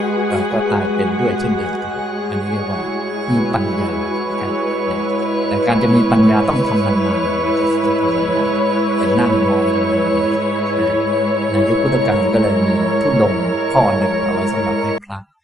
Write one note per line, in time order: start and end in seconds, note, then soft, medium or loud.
0.00 1.79 G#3 medium
0.00 5.40 F#4 medium
0.00 4.64 G#4 medium
0.00 1.80 B4 medium
0.00 1.81 F#5 medium
0.00 1.81 F#6 medium
1.77 14.98 G#2 medium
1.77 14.98 G#3 medium
1.77 14.98 C#5 medium
1.77 14.98 C#6 medium
2.59 14.98 E4 medium
3.23 12.17 B4 medium
4.21 14.98 C#5 medium
11.85 14.98 A#4 medium